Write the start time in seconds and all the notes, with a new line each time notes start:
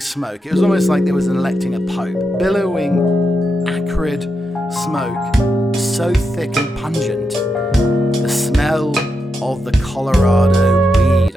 0.51 F#3 C#4 F4
0.55 G#4 A#4 C5
2.15 A#4 C#5
2.34 C5 D#5
2.74 C#5 F5
2.91 F3 C4
2.96 G#4 D5
3.05 D#5
4.55 F5 G#5
4.76 G#5 C6
4.96 A#5
5.16 F5 G#5
5.33 A#2 G#3 C4, kick, closed hi-hat
5.38 G4 D5
5.74 closed hi-hat
6.15 kick, closed hi-hat
6.54 cross-stick, closed hi-hat
6.94 G#4 C5, closed hi-hat
7.34 A#4 D5, closed hi-hat
7.55 D5 F5
7.72 C#3 G#3 B3, kick, closed hi-hat
7.76 F4 A#4 D#5
8.14 closed hi-hat
8.54 kick, closed hi-hat
8.94 cross-stick, closed hi-hat
9.34 closed hi-hat
9.74 kick, closed hi-hat
10.11 F#1 F#3 G#4 C#5 F5, kick, closed hi-hat
10.17 A#4 C#5
10.54 closed hi-hat
10.94 F1, kick, closed hi-hat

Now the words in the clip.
smoke. It was almost like there was an electing a pope. Billowing, acrid smoke so thick and pungent. The smell of the Colorado weed,